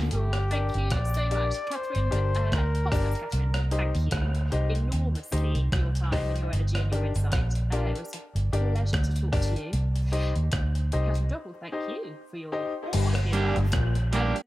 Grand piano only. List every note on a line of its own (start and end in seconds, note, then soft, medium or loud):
0.51 0.70 D4 medium
0.51 0.70 G4 medium
0.51 0.70 A#4 medium
0.51 0.70 D5 medium
1.31 1.50 D4 medium
1.31 1.50 G4 medium
1.31 1.50 A#4 medium
1.31 1.50 D5 medium
2.11 2.30 D4 medium
2.11 2.30 G4 medium
2.11 2.30 A#4 medium
2.11 2.30 D5 medium
2.91 3.10 D4 medium
2.91 3.10 G4 medium
2.91 3.11 A#4 medium
2.91 3.11 D5 loud
3.71 3.90 D#4 medium
3.71 3.90 G4 medium
3.71 3.91 C5 medium
3.71 3.91 D#5 medium
4.51 4.70 D#4 medium
4.51 4.70 G4 medium
4.51 4.71 C5 medium
4.51 4.71 D#5 medium
5.32 5.51 D#4 medium
5.32 5.51 G4 medium
5.32 5.51 C5 medium
5.32 5.51 D#5 medium
6.11 6.30 D#4 medium
6.11 6.31 G4 medium
6.11 6.31 C5 medium
6.11 6.31 D#5 loud
6.92 7.11 D4 medium
6.92 7.11 G4 medium
6.92 7.11 A#4 medium
6.92 7.11 D5 medium
7.72 7.91 D4 medium
7.72 7.91 G4 medium
7.72 7.91 A#4 medium
7.72 7.92 D5 medium
8.53 8.71 D4 medium
8.53 8.71 G4 medium
8.53 8.72 A#4 medium
8.53 8.72 D5 medium
9.32 9.51 D4 loud
9.32 9.51 G4 medium
9.32 9.52 A#4 medium
9.32 9.52 D5 loud
10.12 10.31 D#4 medium
10.12 10.31 G4 medium
10.12 10.31 C5 medium
10.12 10.31 D#5 medium
10.93 11.11 D#4 medium
10.93 11.11 G4 medium
10.93 11.12 C5 medium
10.93 11.12 D#5 medium
11.72 11.91 D#4 medium
11.72 11.91 G4 medium
11.72 11.91 C5 medium
11.72 11.92 D#5 medium
12.52 12.71 D#4 medium
12.52 12.71 G4 medium
12.52 12.71 C5 medium
12.52 12.72 D#5 loud